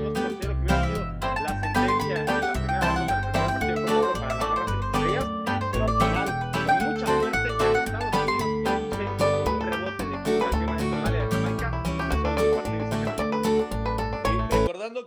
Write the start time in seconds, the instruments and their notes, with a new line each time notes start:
Already playing: upright bass D2, steel-string acoustic guitar D3
0.15 steel-string acoustic guitar D3 G3 B3 G4, mandolin B3 G4 D5 G5
0.30 steel-string acoustic guitar B3 G4
0.42 upright bass C2, steel-string acoustic guitar C3
0.68 steel-string acoustic guitar E3 G3 C4 E4, five-string banjo G3 C4 E4, mandolin C4 E4 C5 F5 G5
0.83 mandolin E5
0.95 upright bass G1, steel-string acoustic guitar B2
1.21 steel-string acoustic guitar A2, five-string banjo G3 C4 E4, mandolin C4 E4 C5 G5
1.36 mandolin A5
1.48 upright bass G1, steel-string acoustic guitar G2, mandolin G5
1.63 mandolin A5
1.74 steel-string acoustic guitar D3 G3 B3 G4, five-string banjo G3 B3 D4, mandolin B3 G4 D5 G5 B5
1.88 mandolin C6
2.00 upright bass D2, steel-string acoustic guitar D3, mandolin B5
2.16 mandolin A5
2.27 steel-string acoustic guitar D3 G3 B3 G4, five-string banjo G3 B3 D4, mandolin B3 G4 D5 G5
2.42 steel-string acoustic guitar B3 G4, mandolin F#5
2.54 upright bass C2, steel-string acoustic guitar C3, mandolin E5
2.69 mandolin G5
2.81 steel-string acoustic guitar E3 G3 C4 E4, five-string banjo G3 C4 E4, mandolin C4 E4 C5 G5 A5
2.96 mandolin F#5
3.08 upright bass G1, steel-string acoustic guitar G2, mandolin G5
3.23 mandolin C5
3.34 steel-string acoustic guitar E3 G3 C4 E4, five-string banjo G3 C4 E4, mandolin C4 E4 C5 E5 G5
3.48 steel-string acoustic guitar C4 E4, mandolin G5
3.61 upright bass D2, steel-string acoustic guitar D3, mandolin F#5
3.76 mandolin E5
3.87 steel-string acoustic guitar D3 A3 D4 F#4, mandolin A3 F#4 D5 A5, five-string banjo A3 D4
4.02 steel-string acoustic guitar D4 F#4, mandolin C5
4.14 upright bass A1, steel-string acoustic guitar B2, mandolin D5
4.30 mandolin E5
4.40 steel-string acoustic guitar A2, mandolin A3 F#4 D5 A5, five-string banjo A3 D4
4.56 mandolin C5
4.67 upright bass G1, steel-string acoustic guitar G2, mandolin B4
4.82 mandolin C5
4.93 steel-string acoustic guitar D3 G3 B3 G4, five-string banjo G3 B3 D4, mandolin B3 G4 D5 G5
5.09 mandolin D5
5.20 upright bass D2, steel-string acoustic guitar F#2
5.46 steel-string acoustic guitar G2, five-string banjo G3 B3 D4, mandolin B3 G4 D5 G5
5.61 mandolin C5
5.73 upright bass A1, steel-string acoustic guitar A2, mandolin C#5
5.88 mandolin D5
6.00 steel-string acoustic guitar E3 G3 C#4 E4, five-string banjo G3 C#4 E4, mandolin A3 E4 C#5 E5 G5
6.14 steel-string acoustic guitar C#4 E4, mandolin F#5
6.26 upright bass E1, steel-string acoustic guitar E2, mandolin G5
6.41 mandolin B4
6.53 steel-string acoustic guitar E3 G3 C#4 E4, five-string banjo G3 C#4 E4, mandolin A3 E4 C#5 E5 G5
6.67 steel-string acoustic guitar C#4 E4, mandolin G5
6.80 upright bass D2, steel-string acoustic guitar D3, mandolin F#5
6.96 mandolin A4
7.06 steel-string acoustic guitar D3 A3 C4 F#4, five-string banjo A3 C4 D4, mandolin C4 F#4 C5 D5 A5
7.20 steel-string acoustic guitar C4 F#4, mandolin E5
7.33 upright bass A1, steel-string acoustic guitar A2, mandolin F#5
7.49 mandolin D5
7.59 steel-string acoustic guitar D3 A3 C4 F#4, five-string banjo A3 C4 D4, mandolin C4 F#4 D5 E5 A5
7.75 steel-string acoustic guitar C4, mandolin F#5
7.86 upright bass G1, steel-string acoustic guitar G2, mandolin G5
8.01 mandolin A5
8.12 steel-string acoustic guitar D3 G3 B3 G4, five-string banjo G3 B3 D4, mandolin B3 G4 D5 G5 B5
8.27 steel-string acoustic guitar B3 G4, mandolin C6
8.39 upright bass D2, steel-string acoustic guitar D3, mandolin B5
8.65 steel-string acoustic guitar D3 G3 B3 G4, five-string banjo G3 B3 D4, mandolin B3 G4 D5 G5
8.91 upright bass G1, steel-string acoustic guitar G2, five-string banjo G3
9.07 five-string banjo B3
9.19 steel-string acoustic guitar D3 G3 B3 G4, five-string banjo D5
9.33 five-string banjo B3
9.45 upright bass D2, steel-string acoustic guitar A2, five-string banjo B4
9.61 five-string banjo A4
9.72 steel-string acoustic guitar G2, five-string banjo G4
9.86 five-string banjo G4
9.99 upright bass F#1, steel-string acoustic guitar F#2, five-string banjo F#4
10.13 five-string banjo D4
10.25 steel-string acoustic guitar D3 A3 D4 F#4, five-string banjo A3
10.40 steel-string acoustic guitar F#4, five-string banjo B4
10.51 upright bass D2, steel-string acoustic guitar A2, five-string banjo A4
10.68 five-string banjo E4
10.78 steel-string acoustic guitar D3 A3 D4 F#4, five-string banjo F#4
10.93 five-string banjo D4
11.05 upright bass A1, steel-string acoustic guitar A2, five-string banjo C#4
11.20 five-string banjo G3
11.31 upright bass A1, steel-string acoustic guitar E3 G3 C#4 E4, five-string banjo G4
11.46 five-string banjo C#4, steel-string acoustic guitar C#4 E4
11.58 upright bass B1, steel-string acoustic guitar E2, five-string banjo G4
11.73 five-string banjo E4
11.85 upright bass C#2, steel-string acoustic guitar E3 G3 C#4 E4, five-string banjo C#4
11.99 steel-string acoustic guitar C#4 E4, five-string banjo G4
12.10 upright bass D2, steel-string acoustic guitar D3, five-string banjo F#4
12.25 five-string banjo D4
12.37 steel-string acoustic guitar D3 A3 D4 F#4, five-string banjo D5
12.52 five-string banjo D4, steel-string acoustic guitar D4 F#4
12.65 upright bass A1, steel-string acoustic guitar A2, five-string banjo D4
12.80 five-string banjo D4
12.91 steel-string acoustic guitar D3 A3 D4 F#4, five-string banjo A3
13.05 steel-string acoustic guitar D4 F#4, five-string banjo E5
13.18 upright bass D2, steel-string acoustic guitar D3, five-string banjo D5
13.32 five-string banjo B4
13.43 steel-string acoustic guitar D3 A3 D4 F#4, five-string banjo A4
13.59 five-string banjo D4, steel-string acoustic guitar D4 F#4
13.71 upright bass A1, steel-string acoustic guitar F#2, five-string banjo D4
13.86 five-string banjo B4
13.98 steel-string acoustic guitar G2, five-string banjo A4
14.13 five-string banjo D4
14.25 upright bass A1, steel-string acoustic guitar A2, five-string banjo C#5
14.39 five-string banjo A3
14.51 upright bass A1, steel-string acoustic guitar E3 A3 C#4 E4, five-string banjo B4